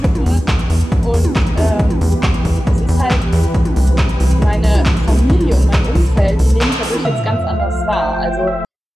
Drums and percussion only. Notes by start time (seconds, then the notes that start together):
0.04 kick, closed hi-hat
0.15 closed hi-hat, mid tom
0.26 open hi-hat
0.37 closed hi-hat
0.48 kick, clap, closed hi-hat
0.59 closed hi-hat
0.70 open hi-hat
0.81 closed hi-hat
0.92 kick, closed hi-hat
1.03 closed hi-hat
1.14 open hi-hat
1.25 closed hi-hat, mid tom
1.36 kick, clap, closed hi-hat
1.47 closed hi-hat
1.58 open hi-hat, mid tom
1.68 closed hi-hat
1.79 kick, closed hi-hat
1.90 closed hi-hat, mid tom
2.01 open hi-hat
2.12 closed hi-hat
2.23 kick, clap, closed hi-hat
2.34 closed hi-hat
2.45 kick, open hi-hat
2.56 closed hi-hat
2.67 kick, closed hi-hat
2.78 closed hi-hat
2.89 open hi-hat
3.00 closed hi-hat
3.11 kick, clap, closed hi-hat
3.22 closed hi-hat
3.33 open hi-hat
3.43 closed hi-hat
3.54 kick, closed hi-hat
3.65 closed hi-hat, mid tom
3.76 open hi-hat
3.87 closed hi-hat
3.98 kick, clap, closed hi-hat
4.09 closed hi-hat
4.20 open hi-hat
4.31 closed hi-hat
4.42 kick, closed hi-hat
4.53 closed hi-hat
4.64 open hi-hat
4.75 closed hi-hat, mid tom
4.86 kick, clap, closed hi-hat
4.97 closed hi-hat
5.08 open hi-hat, mid tom
5.19 closed hi-hat
5.30 kick, closed hi-hat
5.41 closed hi-hat, mid tom
5.52 open hi-hat
5.62 closed hi-hat
5.73 kick, clap, closed hi-hat
5.84 closed hi-hat
5.95 kick, open hi-hat
6.06 closed hi-hat
6.17 kick, closed hi-hat
6.28 closed hi-hat
6.39 open hi-hat
6.50 closed hi-hat
6.61 clap, closed hi-hat
6.72 closed hi-hat
6.83 open hi-hat
6.94 closed hi-hat, mid tom